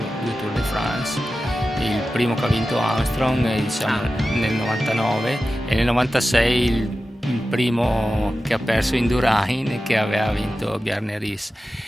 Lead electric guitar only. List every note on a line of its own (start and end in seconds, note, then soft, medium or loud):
0.57 0.72 F5 medium
0.72 0.86 D5 medium
0.86 1.01 F5 loud
1.02 1.17 D5 loud
1.17 1.31 C5 medium
1.32 1.46 A#4 medium
1.44 2.04 F#4 loud
2.38 2.54 D5 medium
2.54 2.69 F5 loud
2.69 2.82 D5 medium
2.83 2.98 D5 loud
4.20 4.49 D6 loud
4.50 4.65 C6 loud
4.65 4.80 A#5 loud
4.81 4.97 D6 medium
4.97 5.11 C6 medium
5.12 5.41 C6 loud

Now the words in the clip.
due Tour de France il primo che ha vinto Armstrong diciamo, ah, nel 99 e nel 96 il, il primo che ha perso Indurain e che aveva vinto Bjarne Ries